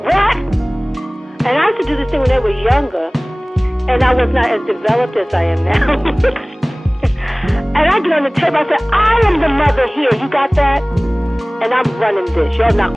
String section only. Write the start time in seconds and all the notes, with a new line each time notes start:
Already playing: A#4 F5 G#5 C#6
0.53 F#4 A#4 D#5 C#6
4.01 B4 F5 G#5
5.75 F#4 C5 D#6
7.50 A#4 F5 C#6
10.96 F5 G#5
12.70 C#5 D#5 D#6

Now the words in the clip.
What? And I used to do this thing when they were younger, and I was not as developed as I am now. and I get on the table, I said, I am the mother here. You got that? And I'm running this. You're not